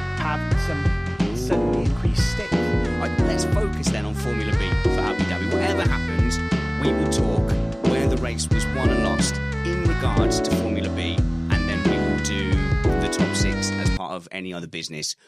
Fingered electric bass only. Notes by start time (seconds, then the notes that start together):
Already playing: F#1
0.18 A#1
0.51 F1
1.18 G#1
1.85 A#1
2.39 muted fingered electric bass stroke
2.51 E2
3.18 D#2
3.85 C#2
4.53 F1
5.05 muted fingered electric bass stroke
5.19 F2
5.85 E2
6.51 D2
7.18 A1
7.71 muted fingered electric bass stroke
7.85 D#2
8.51 D2
9.18 C#2
9.85 A1
10.38 muted fingered electric bass stroke
10.51 F2
11.18 E2
11.85 D2
12.52 C#2
13.05 muted fingered electric bass stroke
13.19 G2
13.85 F#2